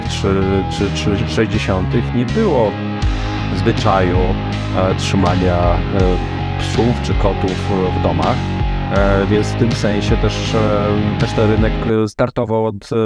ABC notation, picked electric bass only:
X:1
M:4/4
L:1/8
Q:1/4=81
K:C#dor
V:1 name="Picked electric bass" clef=bass
E,,, E,,, D,,2 C,,2 C,, G,, | [K:Abmix] A,,, A,,, A,,, A,,, A,,, G,,, A,,, F,,, | G,,, G,,, D,, G,,, G,,, G,,, G,,, G,,, | A,,, A,,, A,,, A,,, A,,, G,,, A,,, E,, |]